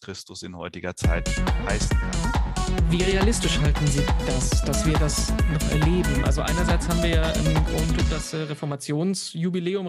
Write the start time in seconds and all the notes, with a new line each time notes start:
1.04 F#3 C#5, kick, closed hi-hat
1.15 F#1 F#3
1.26 G1 F#3 C#5, open hi-hat
1.37 F#1 F#3, closed hi-hat
1.48 E3 A#4, kick, clap, closed hi-hat
1.59 F#1 C#4
1.69 F#1 F#3, open hi-hat
1.80 F#1 F#3, closed hi-hat
1.91 F#3 A#4, kick, closed hi-hat
2.02 F#1 F#3
2.13 F#1 E3, open hi-hat
2.24 F#1 C#4 A#4, closed hi-hat
2.35 F#3, kick, clap, closed hi-hat
2.46 F#1 F#3
2.56 F#1 F#3 F#4, open hi-hat
2.67 F#1 F#3, closed hi-hat
2.78 E3, kick, closed hi-hat
2.89 F#1 C#4
3.00 F#1 F#3 A#3 F#4, open hi-hat
3.11 F#1 F#3, closed hi-hat
3.22 F#3, kick, clap, closed hi-hat
3.32 F#1 F#3
3.43 F#1 E3 C#5, open hi-hat
3.54 F#1 C#4, closed hi-hat
3.65 F#3, kick, closed hi-hat
3.76 G1 F#3 B4, clap
3.87 F#1 F#3, open hi-hat
3.98 F#1 F#3 B4, closed hi-hat
4.08 E3, kick, clap, closed hi-hat
4.19 F#1 C#4 B4
4.30 F#1 F#3, open hi-hat
4.41 F#1 F#3, closed hi-hat
4.52 A3 E5, kick, closed hi-hat, cabasa
4.63 A1 A3
4.73 B1 G#3 E5, open hi-hat, cabasa
4.84 A1 E4, closed hi-hat, cabasa
4.95 A3 C#5, kick, clap, closed hi-hat, cabasa
5.06 A1 A3
5.17 A1 A3, open hi-hat, cabasa
5.28 A1 A3, closed hi-hat, cabasa
5.39 G#3 C#5, kick, closed hi-hat, cabasa
5.50 A1 E4
5.60 A1 A3, open hi-hat, cabasa
5.72 A1 A3 C#5, closed hi-hat, cabasa
5.82 A3, kick, clap, closed hi-hat, cabasa
5.93 A1 A3
6.04 A1 G#3 B4, open hi-hat, cabasa
6.15 A1 E4, closed hi-hat, cabasa
6.26 A3, kick, closed hi-hat, cabasa
6.37 A1 A3
6.48 A1 A3 B4, open hi-hat, cabasa
6.59 A1 A3, closed hi-hat, cabasa
6.69 G#3, kick, clap, closed hi-hat, cabasa
6.80 A1 E4
6.91 A1 A3 E5, open hi-hat, cabasa
7.02 A1 A3, closed hi-hat, cabasa
7.13 A3, kick, closed hi-hat, cabasa
7.24 B1 A3 D#5, clap
7.35 A1 A3, open hi-hat, cabasa
7.45 A1 B3 C#5, closed hi-hat, cabasa
7.56 B3, kick, clap, closed hi-hat, cabasa
7.67 A1 E4 B4
7.78 A1 A3, open hi-hat, cabasa
7.89 A1 B3, closed hi-hat, cabasa
8.00 F#1 F#3 C#5, kick, snare, crash